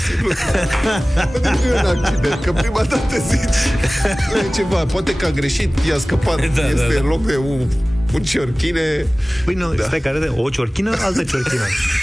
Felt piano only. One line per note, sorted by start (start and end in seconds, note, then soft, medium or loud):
0.47 1.51 C4 medium
0.47 1.52 D4 medium
0.47 1.52 E4 medium
0.47 1.52 G4 medium
0.47 1.53 C5 loud
1.53 1.65 C4 medium
1.53 1.65 D4 medium
1.53 1.65 E4 medium
1.53 1.65 G4 medium
1.53 1.65 B4 medium
1.71 1.87 C4 medium
1.71 1.87 D4 medium
1.71 1.87 E4 medium
1.71 1.88 G4 medium
1.71 1.88 C5 medium
1.88 2.93 A3 medium
1.88 2.93 D4 medium
1.88 2.93 E4 medium
1.88 2.94 F4 medium
1.88 2.94 B4 loud
2.95 3.06 A3 medium
2.95 3.06 D4 medium
2.95 3.06 E4 medium
2.95 3.06 F4 medium
2.95 3.06 B4 medium
3.12 3.28 A3 medium
3.12 3.28 C#4 medium
3.12 3.29 E4 medium
3.12 3.29 G4 medium
3.12 3.29 C#5 medium
3.29 4.34 A3 medium
3.29 4.34 C#4 medium
3.29 4.35 E4 medium
3.29 4.35 G4 medium
3.29 4.35 B4 loud
4.36 4.47 A3 medium
4.36 4.47 C#4 medium
4.36 4.47 E4 medium
4.36 4.47 G4 medium
4.36 4.48 B4 medium
4.53 4.69 A3 medium
4.53 4.70 C#4 medium
4.53 4.70 E4 medium
4.53 4.70 G4 medium
4.53 4.70 C#5 medium
6.11 9.44 A3 medium
6.11 9.45 C#4 medium
6.11 9.46 E4 medium
6.11 9.47 G4 medium
6.15 9.48 B4 medium